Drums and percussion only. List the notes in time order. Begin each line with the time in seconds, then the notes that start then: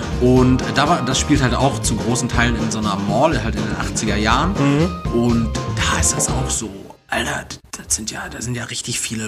0.01 snare
0.11 snare, closed hi-hat, high conga, low conga, shekere
0.26 closed hi-hat
0.36 kick, closed hi-hat, shekere
0.49 kick
0.60 snare, closed hi-hat, high conga, shekere
0.74 closed hi-hat
0.85 closed hi-hat, high conga, shekere
1.10 open hi-hat, high conga, low conga, shekere
1.35 kick, closed hi-hat, shekere
1.60 snare, closed hi-hat, shekere
1.73 high conga
1.84 kick, closed hi-hat, shekere
1.97 snare, high conga
2.09 closed hi-hat, low conga, shekere
2.33 kick, closed hi-hat, shekere
2.47 kick
2.57 snare, closed hi-hat, high conga, shekere
2.72 high conga
2.82 closed hi-hat, high conga, shekere
2.97 snare
3.08 open hi-hat, high conga, low conga, shekere
3.32 kick, closed hi-hat, shekere
3.56 snare, closed hi-hat, low conga, shekere
3.70 snare, high conga
3.81 kick, snare, closed hi-hat, low conga, shekere
3.95 snare, high conga
4.07 closed hi-hat, high conga, low conga, shekere
4.20 closed hi-hat
4.31 kick, closed hi-hat, shekere
4.44 kick
4.55 snare, closed hi-hat, high conga, shekere
4.69 closed hi-hat
4.79 closed hi-hat, shekere
5.04 kick, closed hi-hat, high conga, low conga, shekere
5.29 kick, closed hi-hat, shekere
5.54 snare, closed hi-hat, shekere
5.67 snare, high conga
5.78 closed hi-hat, shekere
5.92 snare, high conga
6.03 open hi-hat, low conga, shekere
6.17 low conga
6.27 kick, crash, low conga, shekere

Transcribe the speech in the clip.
Und äh, da war, das spielt halt auch zu großen Teilen in so einer Mall, halt in den 80er Jahren. Mhm. Und da ist das auch so, Alter, das sind ja, da sind ja richtig viele